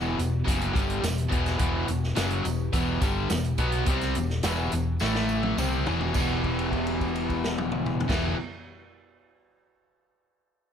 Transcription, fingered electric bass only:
Already playing: E1
0.19 E1
0.47 F#1
0.75 G1
1.03 E1
1.32 E1
1.60 E1
1.88 E1
2.17 F#1
2.45 E1
2.74 E1
3.02 G1
3.31 E1
3.58 B1
3.87 C2
4.15 E1
4.44 E1
4.72 E1
5.01 A1
5.58 C2
5.86 E1
6.15 E1
8.09 E1

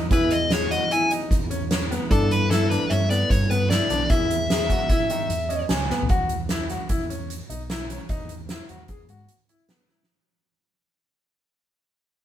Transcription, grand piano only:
0.12 E4
0.51 G#4
0.71 F#4
0.91 E4
1.11 D#4
1.50 C#4
1.71 C#4
1.91 B3
2.11 D4
2.50 E4
2.71 D4
2.91 C#4
3.11 B3
3.51 B3
3.70 E4
3.90 D4
4.10 E4
4.50 G#4
4.71 F#4
4.90 E4
5.10 D#3
5.50 C#4
5.70 C#4
5.90 B3
6.10 F#4
6.50 E4
6.70 F#4
6.90 E4
7.10 C#4
7.50 D#4
7.70 E4
7.90 C#4
8.10 D#4
8.50 E4
8.70 F#4
8.90 G#4
9.10 F#4
9.49 E4
9.69 B3
9.89 E4

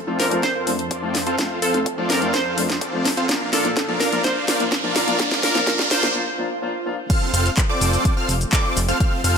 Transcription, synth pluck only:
Already playing: A4
0.20 A#4
0.43 C5
1.62 A4
2.10 A#4
2.34 C5
3.53 A4
4.00 A#4
4.24 C5
5.43 A#4
5.91 C5

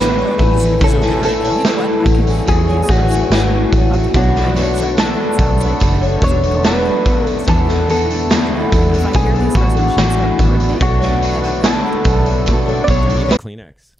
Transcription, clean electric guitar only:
0.00 B4
0.84 A4
1.25 A4
2.49 G#4
2.84 G#4
2.91 F#4
4.16 F#4
5.00 A4
6.24 C#5
6.66 B4
7.27 A4
7.49 A4
7.91 A4
9.16 G#4
9.57 F#4
10.82 F#4
11.66 A4
12.84 D5
12.90 C#5
13.32 B4

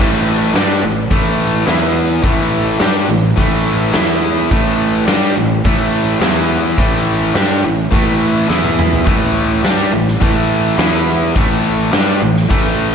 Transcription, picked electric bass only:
0.00 A1
0.54 G2
0.83 A1
1.11 A1
1.68 E2
2.24 A1
2.81 G2
3.09 A1
3.38 A1
3.95 E2
4.51 A1
5.08 G2
5.37 A1
5.65 A1
6.21 E2
6.78 A1
7.35 G2
7.64 A1
7.92 A1
8.49 E2
9.06 A1
9.64 G2
9.94 A1
10.22 A1
10.78 E2
11.36 A1
11.93 G2
12.22 A1
12.50 A1

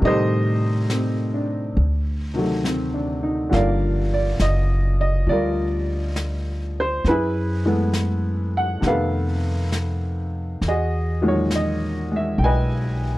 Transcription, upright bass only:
0.02 A2
1.77 D2
3.52 G1
4.40 F#1
5.27 D2
7.04 F#2
8.82 F2
10.61 E2
12.38 B1

